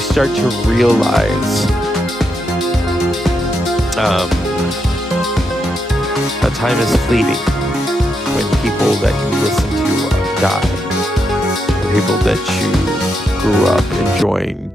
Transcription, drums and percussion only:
0.10 kick loud
0.10 snare loud
0.10 clap loud
0.10 closed hi-hat medium
0.10 tambourine soft
0.24 closed hi-hat medium
0.24 tambourine soft
0.38 closed hi-hat medium
0.50 closed hi-hat medium
0.50 tambourine medium
0.64 kick loud
0.64 closed hi-hat medium
0.64 tambourine soft
0.77 tambourine soft
0.90 closed hi-hat medium
1.03 closed hi-hat medium
1.03 tambourine medium
1.16 kick loud
1.16 snare loud
1.16 clap medium
1.16 closed hi-hat medium
1.16 tambourine medium
1.29 tambourine soft
1.42 closed hi-hat medium
1.56 closed hi-hat medium
1.56 tambourine medium
1.68 kick loud
1.68 closed hi-hat medium
1.68 tambourine soft
1.82 snare soft
1.82 tambourine soft
1.95 clap medium
1.95 closed hi-hat medium
2.09 closed hi-hat medium
2.09 tambourine medium
2.21 kick loud
2.21 snare loud
2.21 clap medium
2.21 closed hi-hat medium
2.34 closed hi-hat medium
2.34 tambourine soft
2.48 closed hi-hat medium
2.61 closed hi-hat medium
2.61 tambourine medium
2.74 kick loud
2.74 closed hi-hat medium
2.74 tambourine soft
2.88 tambourine soft
3.00 closed hi-hat medium
3.13 closed hi-hat medium
3.13 tambourine soft
3.26 kick loud
3.26 snare loud
3.26 clap medium
3.26 closed hi-hat medium
3.26 tambourine soft
3.39 tambourine soft
3.53 closed hi-hat medium
3.65 closed hi-hat medium
3.65 tambourine medium
3.79 kick loud
3.79 closed hi-hat medium
3.79 tambourine soft
3.92 tambourine soft
4.06 clap medium
4.06 closed hi-hat medium
4.19 closed hi-hat medium
4.19 tambourine medium
4.31 kick loud
4.31 snare loud
4.31 clap medium
4.31 closed hi-hat medium
4.31 tambourine soft
4.45 closed hi-hat soft
4.45 tambourine soft
4.58 closed hi-hat medium
4.71 closed hi-hat medium
4.71 tambourine medium
4.84 kick loud
4.84 closed hi-hat medium
4.84 tambourine soft
4.98 tambourine soft
5.11 closed hi-hat medium
5.23 closed hi-hat medium
5.23 tambourine medium
5.37 kick loud
5.37 snare loud
5.37 clap medium
5.37 closed hi-hat medium
5.37 tambourine medium
5.50 tambourine soft
5.64 closed hi-hat medium
5.76 closed hi-hat medium
5.76 tambourine medium
5.89 kick loud
5.89 closed hi-hat medium
5.89 tambourine medium
6.02 snare soft
6.02 tambourine soft
6.16 clap medium
6.16 open hi-hat loud
6.29 closed hi-hat medium
6.29 tambourine medium
6.42 kick loud
6.42 snare loud
6.42 clap medium
6.42 closed hi-hat medium
6.42 tambourine soft
6.56 closed hi-hat soft
6.56 tambourine soft
6.69 open hi-hat loud
6.82 closed hi-hat medium
6.82 tambourine medium
6.95 kick loud
6.95 closed hi-hat medium
6.95 tambourine medium
7.09 tambourine soft
7.21 open hi-hat loud
7.34 closed hi-hat medium
7.34 tambourine medium
7.47 kick loud
7.47 snare loud
7.47 clap medium
7.47 closed hi-hat medium
7.47 tambourine medium
7.61 tambourine soft
7.74 open hi-hat loud
7.87 closed hi-hat medium
7.87 tambourine medium
8.00 kick loud
8.00 closed hi-hat medium
8.00 tambourine medium
8.13 tambourine soft
8.26 clap medium
8.26 open hi-hat loud
8.39 closed hi-hat medium
8.39 tambourine medium
8.53 kick loud
8.53 snare loud
8.53 clap medium
8.53 closed hi-hat medium
8.53 tambourine medium
8.65 closed hi-hat medium
8.65 tambourine soft
8.79 open hi-hat loud
8.92 closed hi-hat medium
8.92 tambourine medium
9.04 kick loud
9.04 closed hi-hat medium
9.04 tambourine medium
9.19 tambourine soft
9.32 open hi-hat loud
9.45 closed hi-hat medium
9.45 tambourine medium
9.58 kick loud
9.58 snare loud
9.58 clap medium
9.58 closed hi-hat medium
9.58 tambourine medium
9.71 tambourine soft
9.85 open hi-hat loud
9.98 closed hi-hat medium
9.98 tambourine medium
10.11 kick loud
10.11 closed hi-hat loud
10.11 tambourine soft
10.24 snare soft
10.24 tambourine soft
10.37 clap medium
10.37 open hi-hat loud
10.50 closed hi-hat medium
10.50 tambourine medium
10.63 kick loud
10.63 snare loud
10.63 clap medium
10.63 closed hi-hat medium
10.63 tambourine medium
10.76 closed hi-hat medium
10.76 tambourine soft
10.91 open hi-hat loud
11.03 closed hi-hat medium
11.03 tambourine medium
11.16 kick loud
11.16 closed hi-hat medium
11.16 tambourine soft
11.29 tambourine soft
11.42 open hi-hat loud
11.56 closed hi-hat medium
11.56 tambourine medium
11.69 kick loud
11.69 snare loud
11.69 clap medium
11.69 closed hi-hat medium
11.69 tambourine soft
11.82 tambourine soft
11.95 open hi-hat loud
12.08 closed hi-hat medium
12.08 tambourine medium
12.21 kick loud
12.21 closed hi-hat loud
12.21 tambourine medium
12.35 snare soft
12.35 closed hi-hat medium
12.35 tambourine soft
12.48 clap medium
12.48 open hi-hat loud
12.61 closed hi-hat medium
12.61 tambourine medium
12.74 kick loud
12.74 snare loud
12.74 clap medium
12.74 closed hi-hat medium
12.74 tambourine soft
12.87 closed hi-hat medium
12.87 tambourine soft
13.00 open hi-hat loud
13.14 closed hi-hat medium
13.14 tambourine medium
13.26 kick loud
13.26 closed hi-hat medium
13.26 tambourine soft
13.39 closed hi-hat medium
13.39 tambourine soft
13.53 open hi-hat loud
13.66 closed hi-hat medium
13.66 tambourine medium
13.79 kick loud
13.79 snare loud
13.79 clap loud
13.79 closed hi-hat loud
13.79 tambourine medium
13.92 snare medium
13.92 closed hi-hat medium
13.92 tambourine soft
14.06 open hi-hat loud
14.19 closed hi-hat medium
14.19 tambourine medium

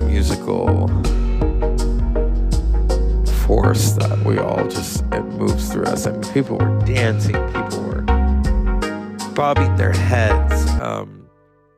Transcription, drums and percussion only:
0.31 shaker medium
0.88 kick medium
1.05 cross-stick medium
1.05 shaker medium
1.41 kick loud
1.79 shaker medium
1.99 kick medium
2.52 kick loud
2.52 shaker medium
2.90 shaker soft
3.26 shaker medium
4.00 cross-stick loud
4.00 shaker medium
4.75 shaker medium
4.95 kick loud
5.48 kick loud
5.48 shaker medium
5.86 shaker soft
6.23 shaker medium
6.81 kick medium
6.97 cross-stick medium
6.97 shaker medium
7.34 kick loud
7.71 shaker medium
7.92 kick medium
8.44 kick loud
8.44 shaker medium
8.82 shaker soft
9.20 shaker medium
9.94 cross-stick medium
9.94 shaker medium
10.67 shaker medium

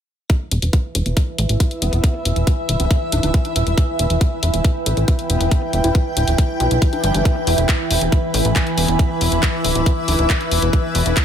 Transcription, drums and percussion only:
0.30 kick loud
0.30 closed hi-hat medium
0.51 closed hi-hat medium
0.62 closed hi-hat medium
0.73 kick loud
0.73 closed hi-hat medium
0.95 closed hi-hat medium
1.06 closed hi-hat medium
1.17 kick loud
1.17 closed hi-hat medium
1.38 closed hi-hat medium
1.49 closed hi-hat medium
1.60 kick loud
1.60 closed hi-hat medium
1.71 closed hi-hat soft
1.82 closed hi-hat medium
1.93 closed hi-hat medium
2.04 kick loud
2.04 closed hi-hat medium
2.25 closed hi-hat medium
2.36 closed hi-hat medium
2.47 kick loud
2.47 closed hi-hat medium
2.69 closed hi-hat medium
2.80 closed hi-hat medium
2.91 kick loud
2.91 closed hi-hat medium
3.12 closed hi-hat medium
3.23 closed hi-hat medium
3.34 kick loud
3.34 closed hi-hat medium
3.45 closed hi-hat soft
3.56 closed hi-hat medium
3.67 closed hi-hat medium
3.78 kick loud
3.78 closed hi-hat medium
3.99 closed hi-hat medium
4.10 closed hi-hat medium
4.21 kick loud
4.21 closed hi-hat medium
4.43 closed hi-hat medium
4.54 closed hi-hat medium
4.64 kick loud
4.64 closed hi-hat medium
4.86 closed hi-hat medium
4.97 closed hi-hat soft
5.08 kick loud
5.08 closed hi-hat medium
5.19 closed hi-hat soft
5.30 closed hi-hat medium
5.41 closed hi-hat medium
5.51 kick loud
5.51 closed hi-hat medium
5.73 closed hi-hat medium
5.84 closed hi-hat soft
5.95 kick loud
5.95 closed hi-hat medium
6.17 closed hi-hat medium
6.28 closed hi-hat medium
6.38 kick loud
6.38 closed hi-hat medium
6.60 closed hi-hat medium
6.71 closed hi-hat soft
6.82 kick loud
6.82 closed hi-hat medium
6.93 closed hi-hat soft
7.04 closed hi-hat medium
7.14 closed hi-hat soft
7.25 kick loud
7.25 closed hi-hat medium
7.47 open hi-hat loud
7.58 closed hi-hat soft
7.69 kick loud
7.69 clap loud
7.69 closed hi-hat medium
7.91 open hi-hat loud
8.01 closed hi-hat soft
8.12 kick loud
8.12 closed hi-hat medium
8.34 open hi-hat loud
8.45 closed hi-hat soft
8.56 kick loud
8.56 clap loud
8.56 closed hi-hat medium
8.67 closed hi-hat soft
8.78 open hi-hat loud
8.88 closed hi-hat soft
8.99 kick loud
8.99 closed hi-hat medium
9.21 open hi-hat loud
9.32 closed hi-hat soft
9.43 kick loud
9.43 clap loud
9.43 closed hi-hat medium
9.65 open hi-hat loud
9.75 closed hi-hat medium
9.86 kick loud
9.86 closed hi-hat medium
10.08 open hi-hat loud
10.19 closed hi-hat soft
10.30 kick loud
10.30 clap loud
10.30 closed hi-hat medium
10.41 closed hi-hat soft
10.51 open hi-hat loud
10.62 closed hi-hat soft
10.73 kick loud
10.73 closed hi-hat medium
10.95 open hi-hat loud
11.06 closed hi-hat medium
11.17 kick loud
11.17 clap loud
11.17 closed hi-hat medium

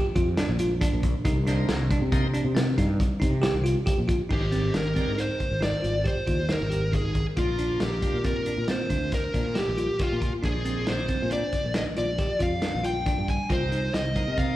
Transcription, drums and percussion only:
0.16 kick medium
0.16 closed hi-hat medium
0.37 snare loud
0.37 closed hi-hat medium
0.59 closed hi-hat medium
0.81 kick loud
0.81 closed hi-hat medium
1.03 kick medium
1.03 closed hi-hat medium
1.25 kick loud
1.25 closed hi-hat medium
1.47 snare soft
1.47 closed hi-hat medium
1.69 snare loud
1.69 closed hi-hat medium
1.91 kick medium
1.91 closed hi-hat medium
2.12 kick loud
2.12 closed hi-hat medium
2.34 closed hi-hat medium
2.57 snare loud
2.57 closed hi-hat medium
2.78 kick medium
2.78 snare soft
2.78 closed hi-hat medium
3.00 kick loud
3.00 closed hi-hat medium
3.22 kick medium
3.22 closed hi-hat medium
3.43 snare loud
3.43 closed hi-hat medium
3.66 closed hi-hat medium
3.87 kick loud
3.87 closed hi-hat medium
4.09 kick medium
4.09 closed hi-hat medium
4.30 kick medium
4.30 crash medium
4.52 snare soft
4.52 closed hi-hat medium
4.74 snare medium
4.74 closed hi-hat medium
4.96 kick medium
4.96 closed hi-hat medium
5.18 closed hi-hat medium
5.40 kick medium
5.40 closed hi-hat medium
5.62 snare medium
5.62 closed hi-hat medium
5.84 closed hi-hat medium
6.05 kick medium
6.05 closed hi-hat medium
6.27 kick medium
6.27 closed hi-hat medium
6.49 snare medium
6.49 closed hi-hat medium
6.72 closed hi-hat medium
6.93 kick medium
6.93 closed hi-hat medium
7.15 kick medium
7.15 closed hi-hat medium
7.37 kick medium
7.37 closed hi-hat medium
7.58 closed hi-hat soft
7.80 snare medium
7.80 closed hi-hat medium
8.02 kick medium
8.02 closed hi-hat medium
8.24 kick medium
8.24 closed hi-hat medium
8.46 closed hi-hat medium
8.68 snare medium
8.68 closed hi-hat medium
8.90 kick medium
8.90 closed hi-hat medium
9.12 kick medium
9.12 snare soft
9.12 closed hi-hat medium
9.34 kick medium
9.34 snare soft
9.34 closed hi-hat medium
9.55 snare loud
9.55 closed hi-hat medium
9.78 closed hi-hat medium
9.99 kick medium
9.99 snare soft
9.99 closed hi-hat medium
10.22 kick medium
10.22 closed hi-hat medium
10.44 kick medium
10.44 closed hi-hat medium
10.65 closed hi-hat soft
10.87 snare loud
10.87 closed hi-hat medium
11.08 kick medium
11.08 snare soft
11.08 closed hi-hat medium
11.31 closed hi-hat medium
11.53 kick medium
11.53 closed hi-hat medium
11.74 snare loud
11.74 closed hi-hat medium
11.97 closed hi-hat medium
12.18 kick medium
12.18 snare soft
12.18 closed hi-hat medium
12.40 kick medium
12.40 closed hi-hat medium
12.62 snare loud
12.62 closed hi-hat medium
12.84 closed hi-hat medium
13.06 kick loud
13.06 closed hi-hat medium
13.28 kick medium
13.28 closed hi-hat medium
13.50 kick medium
13.50 closed hi-hat medium
13.72 closed hi-hat soft
13.94 snare medium
13.94 closed hi-hat medium
14.16 kick medium
14.16 closed hi-hat medium
14.38 kick medium
14.38 closed hi-hat medium

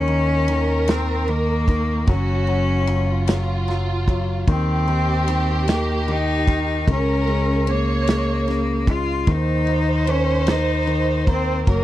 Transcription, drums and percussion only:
0.08 ride soft
0.48 ride medium
0.88 snare loud
0.88 ride medium
1.28 ride soft
1.68 kick medium
1.68 ride medium
2.07 kick loud
2.07 ride medium
2.47 ride soft
2.87 ride medium
3.27 snare loud
3.27 ride medium
3.68 snare soft
3.68 ride soft
4.08 kick medium
4.08 ride medium
4.47 kick loud
4.47 ride medium
4.88 ride soft
5.28 ride medium
5.68 snare loud
5.68 ride medium
6.08 ride soft
6.48 kick medium
6.48 ride medium
6.88 kick loud
6.88 ride medium
7.27 ride soft
7.67 ride medium
8.07 snare loud
8.07 ride medium
8.48 snare soft
8.48 ride soft
8.87 kick medium
8.87 ride medium
9.27 kick loud
9.27 ride medium
9.67 ride soft
10.07 ride medium
10.47 snare loud
10.47 ride medium
10.87 ride soft
11.27 kick medium
11.27 ride medium
11.67 kick loud
11.67 ride medium

